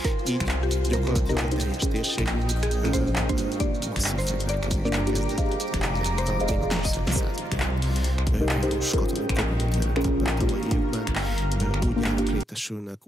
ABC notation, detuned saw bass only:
X:1
M:4/4
L:1/16
Q:"Swing 16ths" 1/4=135
K:Cm
V:1 name="Detuned saw bass" clef=bass
z3 C,,3 C,,3 C,,6 z | z3 B,,,3 B,,,3 B,,,4- B,,, z2 | z3 G,,,3 G,,,3 G,,,6 z | z3 F,,,3 F,,,3 F,,,6 C,, |
z3 C,,3 C,,3 C,,6 z | z3 B,,,3 B,,,3 B,,,4- B,,, z2 | z3 G,,,3 G,,,3 G,,,6 z |]